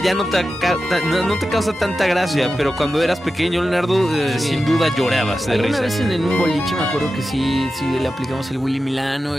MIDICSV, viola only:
0, 0, Header, 1, 2, 480
1, 0, Start_track
1, 0, Key_signature, -5, "minor"
1, 0, Tempo, 398142
1, 269, Time_signature, 3, 2, 24, 8
1, 10271, End_track
2, 0, Start_track
2, 0, Title_t, "Viola"
2, 0, Program_c, 0, 41
2, 0, Note_on_c, 0, 70, 95
2, 730, Note_off_c, 0, 70, 0
2, 737, Note_on_c, 0, 70, 119
2, 1700, Note_on_c, 0, 69, 90
2, 1718, Note_off_c, 0, 70, 0
2, 2159, Note_off_c, 0, 69, 0
2, 2166, Note_on_c, 0, 72, 100
2, 2641, Note_off_c, 0, 72, 0
2, 2649, Note_on_c, 0, 75, 82
2, 3137, Note_on_c, 0, 73, 77
2, 3156, Note_off_c, 0, 75, 0
2, 3583, Note_off_c, 0, 73, 0
2, 3627, Note_on_c, 0, 75, 98
2, 3723, Note_off_c, 0, 75, 0
2, 3871, Note_on_c, 0, 73, 72
2, 3967, Note_off_c, 0, 73, 0
2, 4120, Note_on_c, 0, 72, 78
2, 4217, Note_off_c, 0, 72, 0
2, 4364, Note_on_c, 0, 75, 70
2, 4606, Note_off_c, 0, 75, 0
2, 4612, Note_on_c, 0, 58, 69
2, 4857, Note_on_c, 0, 61, 68
2, 4876, Note_off_c, 0, 58, 0
2, 5104, Note_on_c, 0, 58, 69
2, 5122, Note_off_c, 0, 61, 0
2, 5335, Note_on_c, 0, 61, 74
2, 5353, Note_off_c, 0, 58, 0
2, 5569, Note_off_c, 0, 61, 0
2, 5577, Note_on_c, 0, 58, 69
2, 5806, Note_on_c, 0, 61, 72
2, 5824, Note_off_c, 0, 58, 0
2, 6044, Note_off_c, 0, 61, 0
2, 6052, Note_on_c, 0, 56, 79
2, 6280, Note_on_c, 0, 60, 78
2, 6298, Note_off_c, 0, 56, 0
2, 6529, Note_on_c, 0, 56, 89
2, 6547, Note_off_c, 0, 60, 0
2, 6772, Note_on_c, 0, 60, 89
2, 6790, Note_off_c, 0, 56, 0
2, 6993, Note_off_c, 0, 60, 0
2, 7001, Note_on_c, 0, 56, 85
2, 7251, Note_on_c, 0, 60, 85
2, 7269, Note_off_c, 0, 56, 0
2, 7474, Note_off_c, 0, 60, 0
2, 7482, Note_on_c, 0, 66, 92
2, 7709, Note_on_c, 0, 63, 83
2, 7727, Note_off_c, 0, 66, 0
2, 7932, Note_on_c, 0, 66, 83
2, 7951, Note_off_c, 0, 63, 0
2, 8171, Note_on_c, 0, 63, 83
2, 8189, Note_off_c, 0, 66, 0
2, 8404, Note_off_c, 0, 63, 0
2, 8412, Note_on_c, 0, 58, 75
2, 8645, Note_on_c, 0, 60, 74
2, 8663, Note_off_c, 0, 58, 0
2, 8877, Note_off_c, 0, 60, 0
2, 8884, Note_on_c, 0, 57, 73
2, 9127, Note_on_c, 0, 60, 68
2, 9145, Note_off_c, 0, 57, 0
2, 9352, Note_off_c, 0, 60, 0
2, 9359, Note_on_c, 0, 65, 95
2, 9606, Note_on_c, 0, 63, 90
2, 9624, Note_off_c, 0, 65, 0
2, 9737, Note_off_c, 0, 63, 0
2, 9747, Note_on_c, 0, 61, 72
2, 9970, Note_off_c, 0, 61, 0
2, 9977, Note_on_c, 0, 60, 74
2, 10271, Note_off_c, 0, 60, 0
2, 10271, End_track
0, 0, End_of_file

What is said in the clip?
ya no te, no, no te causa tanta gracia, No. pero cuando eras pequeño, Leonardo, eh, sin duda de Alguna risa. vez en, en un boliche me acuerdo que sí, sí le aplicamos el Willy Milano